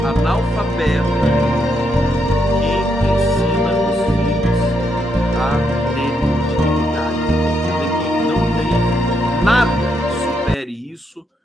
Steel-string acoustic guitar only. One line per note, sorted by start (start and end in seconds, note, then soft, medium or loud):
0.00 0.23 D#3 medium
0.00 0.34 A#3 medium
0.00 0.23 D#4 medium
0.00 0.38 A#4 medium
0.16 1.22 A#2 medium
0.35 0.69 C4 medium
0.53 1.04 A#4 medium
0.70 1.39 C4 medium
0.87 1.93 D4 medium
1.05 1.57 A#4 medium
1.23 2.28 A#2 medium
1.40 1.75 C4 medium
1.57 2.10 A#4 medium
1.76 2.36 C4 medium
1.94 3.01 D4 medium
2.11 2.64 A#4 medium
2.28 3.34 G2 medium
2.47 2.82 A#3 medium
2.65 3.18 A#4 medium
2.83 3.54 A#3 medium
3.01 4.06 D4 medium
3.18 3.72 A#4 medium
3.36 4.43 G2 medium
3.54 3.88 A#3 medium
3.72 4.25 A#4 medium
3.89 4.61 A#3 medium
4.06 4.64 D4 soft
4.25 4.64 A#4 medium
4.43 5.50 A#2 medium
4.61 4.96 C4 medium
4.80 5.32 A#4 medium
4.97 5.68 C4 medium
5.14 6.21 D4 medium
5.32 5.86 A#4 medium
5.51 6.65 A#2 medium
5.69 6.03 C4 medium
5.87 6.40 A#4 medium
6.04 6.65 C4 medium
6.23 6.65 D4 medium
6.41 6.93 A#4 medium
6.59 7.63 D#3 medium
6.76 7.10 A#3 medium
6.93 7.47 A#4 medium
7.11 7.83 A#3 medium
7.29 8.35 D#4 medium
7.47 8.00 A#4 medium
7.64 8.78 D#3 medium
7.84 8.19 A#3 medium
8.00 8.54 A#4 medium
8.19 8.88 A#3 medium
8.37 8.79 D#4 medium
8.54 8.92 A#4 medium
8.71 9.77 A#2 medium
8.89 9.24 C4 medium
9.08 9.58 A#4 medium
9.25 9.94 C4 medium
9.41 10.47 D4 medium
9.58 10.11 A#4 medium
9.95 10.29 C4 medium
10.12 10.54 A#4 medium
10.30 10.54 C4 medium
10.47 10.54 D4 medium